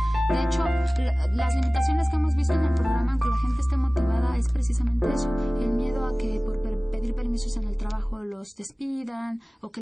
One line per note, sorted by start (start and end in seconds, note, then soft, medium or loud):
0.00 0.63 A1 medium
0.00 0.16 C6 medium
0.14 0.67 A5 medium
0.29 0.81 F3 medium
0.29 0.82 C4 medium
0.29 0.82 E4 medium
0.65 1.36 C2 medium
0.65 1.37 F5 medium
1.39 2.09 C#2 medium
1.39 1.77 F5 medium
1.75 2.44 G5 medium
2.13 2.82 D2 loud
2.49 3.01 F3 soft
2.49 3.01 C4 soft
2.49 3.01 E4 medium
2.85 3.56 A1 medium
2.85 2.93 A5 medium
3.21 4.64 D6 medium
3.60 4.29 C2 medium
3.96 4.29 F3 soft
3.96 4.29 C4 soft
3.96 4.29 E4 soft
4.33 5.02 A#1 medium
5.02 8.11 D1 loud
5.02 8.07 F3 medium
5.02 8.09 A3 medium
5.02 8.11 C4 medium
5.08 8.13 D4 medium
5.08 8.15 A4 medium